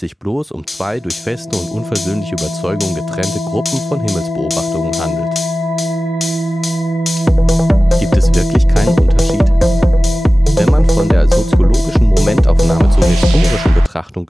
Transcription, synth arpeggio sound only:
7.27 7.33 E3 medium
7.38 7.46 E3 medium
7.49 7.57 E3 loud
7.59 7.65 E3 medium
7.70 7.78 G3 loud
7.91 7.99 F3 loud
8.12 8.18 F3 medium
8.23 8.28 E3 medium
8.76 8.80 D3 medium
8.87 8.92 F3 medium
8.98 9.03 E3 medium
9.08 9.16 E3 medium
9.19 9.27 E3 loud
9.30 9.35 E3 medium
9.40 9.48 G3 loud
9.61 9.69 F3 loud
9.83 9.88 F3 medium
9.93 9.99 E3 medium
10.46 10.50 D3 medium
10.57 10.63 F3 medium
10.68 10.73 E3 medium
10.78 10.86 E3 medium
10.89 10.97 E3 loud
11.00 11.05 E3 medium
11.10 11.18 G3 loud
11.32 11.40 F3 loud
11.53 11.58 F3 medium
11.64 11.69 E3 medium
12.17 12.20 D3 medium
12.27 12.33 F3 medium
12.38 12.43 E3 medium
12.49 12.57 E3 medium
12.59 12.67 E3 loud
12.70 12.75 E3 medium
12.80 12.89 G3 loud
13.02 13.10 F3 loud
13.23 13.28 F3 medium
13.34 13.39 E3 medium

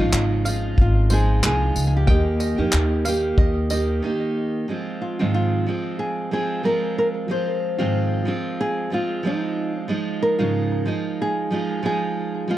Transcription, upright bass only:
0.00 0.12 A#1 medium
0.13 0.74 G#1 loud
0.78 1.39 G#1 loud
1.43 1.73 C2 loud
1.76 2.06 C#2 medium
2.08 2.55 D#2 loud
2.59 2.72 F2 medium
2.73 3.34 D#2 medium
3.38 3.99 D#2 loud

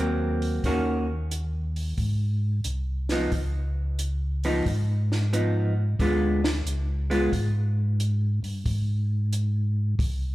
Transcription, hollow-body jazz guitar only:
0.00 0.64 F#3 soft
0.00 0.65 A#3 medium
0.00 0.65 C4 medium
0.65 1.05 D#3 soft
0.65 1.05 A#3 medium
0.65 1.05 C#4 medium
0.65 1.05 F#4 medium
3.12 3.31 F3 medium
3.12 3.31 B3 medium
3.12 3.31 D#4 medium
4.45 4.64 F3 medium
4.45 4.64 B3 medium
4.45 4.65 D#4 medium
5.33 5.73 F3 soft
5.33 5.73 B3 medium
5.33 5.74 D#4 medium
6.00 6.40 D3 medium
6.00 6.40 G#3 medium
6.00 6.40 B3 medium
6.00 6.41 F4 medium
7.10 7.30 G#3 medium
7.10 7.31 B3 medium
7.10 7.31 F4 medium

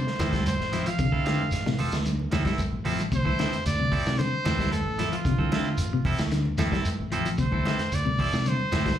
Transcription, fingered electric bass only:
0.19 0.56 D2 medium
0.59 0.84 A1 medium
0.99 1.48 D3 medium
1.52 1.77 A1 medium
1.92 2.29 D2 medium
2.33 2.45 D2 medium
2.59 muted fingered electric bass stroke soft
2.72 3.09 A1 medium
3.12 3.37 D2 medium
3.66 3.90 D2 loud
4.06 4.30 C3 medium
4.46 4.82 D2 medium
4.86 5.10 A1 medium
5.25 5.74 D3 loud
5.79 6.03 A1 medium
6.20 6.56 D2 medium
6.59 6.71 D2 medium
6.87 muted fingered electric bass stroke soft
7.00 7.36 A1 medium
7.39 7.63 D2 medium
7.93 8.17 D2 medium
8.33 8.57 C3 medium
8.74 8.99 D2 medium

